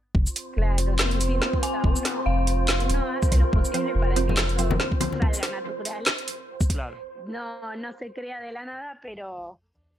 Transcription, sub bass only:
0.15 0.26 F1 loud
0.57 1.40 F1 medium
1.84 1.95 F1 loud
2.26 2.88 F1 medium
2.90 3.01 D#1 loud
3.32 3.43 C2 medium
3.53 3.64 F1 loud
3.95 4.78 F1 medium

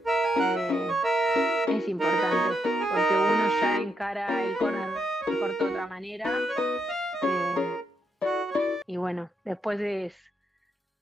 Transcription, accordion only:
0.06 0.53 A#4 medium
0.06 0.25 E5 loud
0.25 0.39 G#5 medium
0.40 0.55 F#5 loud
0.56 0.71 E5 medium
0.72 0.90 D#5 medium
0.89 1.03 C#5 medium
1.04 1.64 A#4 medium
1.04 1.64 E5 loud
2.00 2.47 D#4 medium
2.00 2.18 A#4 loud
2.17 2.33 B4 loud
2.31 2.50 C#5 loud
2.50 2.65 B4 medium
2.64 2.82 A#4 medium
2.81 2.97 G#4 medium
2.96 3.77 D#4 medium
2.96 3.76 A#4 loud
4.29 4.55 A#4 medium
4.54 4.61 B4 medium
4.64 4.96 C#5 medium
4.95 5.21 D#5 medium
5.21 5.28 C#5 medium
5.29 5.62 A#4 medium
5.61 5.84 F#4 medium
6.25 6.51 B4 medium
6.49 6.57 C#5 medium
6.56 6.91 D#5 medium
6.89 7.13 F5 loud
7.13 7.22 D#5 medium
7.22 7.57 C#5 medium
7.56 7.80 A#4 medium
8.25 8.50 F#4 medium
8.51 8.57 C#5 medium
8.58 8.82 D5 medium

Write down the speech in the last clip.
eh, es importante, porque uno ya encara el corner corto de otra manera. y bueno, después es,